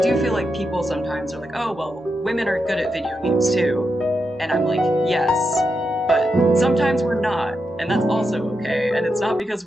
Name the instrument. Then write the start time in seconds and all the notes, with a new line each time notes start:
grand piano
Already playing: G4 G#4 C5 C#5 D#5 F#5
0.08 D#2 C#3 G3 E4
2.05 G4
2.26 A#4
2.46 C#5
2.65 D#5
2.85 E5
3.05 G5
3.23 G#2 F#3 B3
4.00 D#5
4.52 D#3 F#3 E5
4.78 B4 F#5
5.28 A#5
5.53 E5 F#5
6.09 E5
6.13 A4
6.33 F#2 E3 F#3 A3 B3
6.39 E4
7.88 B2 F#3
7.92 G#3 A3
7.96 C#4 D#4
8.70 B4
8.91 A4
9.10 G#4
9.29 F#4